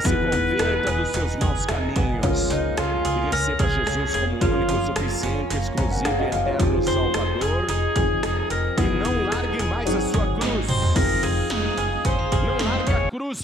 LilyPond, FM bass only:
\new Staff \with { instrumentName = "FM bass" } { \clef bass \time 4/4 \key f \phrygian \tempo 4 = 110 e,,8 e,,8 e,,8 e,,8 e,,8 e,,8 e,,8 b,,8 | des,8 des,8 des,8 des,8 des,8 des,8 des,8 f,,8 | ges,,8 ges,,8 ges,,8 ges,,8 ges,,8 ges,,8 ges,,8 ges,,8 | f,,8 f,,8 f,,8 f,,8 f,,8 f,,8 f,,8 f,,8 |
e,,8 e,,8 e,,8 e,,8 aes,,8 aes,,8 aes,,8 ges,,8 | f,,8 f,,8 f,,8 ges,,8 f,,8 f,,8 f,,8 f,,8 | }